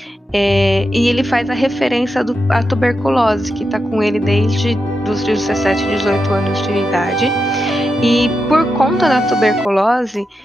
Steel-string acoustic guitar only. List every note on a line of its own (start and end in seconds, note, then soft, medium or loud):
0.47 2.33 G2 soft
0.47 2.34 G4 soft
0.79 1.40 D4 soft
1.09 1.71 B3 soft
1.41 2.03 D4 soft
1.72 2.97 B3 soft
2.03 2.66 D4 soft
2.34 4.21 G2 medium
2.34 4.22 G4 soft
2.66 3.28 D4 soft
2.98 3.60 B3 soft
3.28 3.91 D4 soft
3.60 5.48 B3 soft
3.91 4.54 D4 soft
4.22 6.09 G2 medium
4.22 4.85 G4 soft
4.54 5.16 D4 soft
4.86 6.10 G4 soft
5.16 5.80 D4 soft
5.48 7.35 B3 soft
5.80 6.42 D4 soft
6.10 7.97 G2 medium
6.10 6.72 G4 soft
6.42 7.04 D4 soft
6.74 7.98 G4 medium
7.04 7.66 D4 soft
7.35 9.23 B3 soft
7.66 8.29 D4 soft
7.97 9.65 B2 medium
7.97 8.61 B4 medium
8.30 8.91 F#4 soft
8.61 9.65 B4 medium
8.92 9.53 F#4 soft
9.23 9.65 D4 soft
9.54 9.65 F#4 soft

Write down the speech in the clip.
É, e ele faz a referência do, à tuberculose, que está com ele desde dos 17 e 18 anos de idade. E por conta da tuberculose,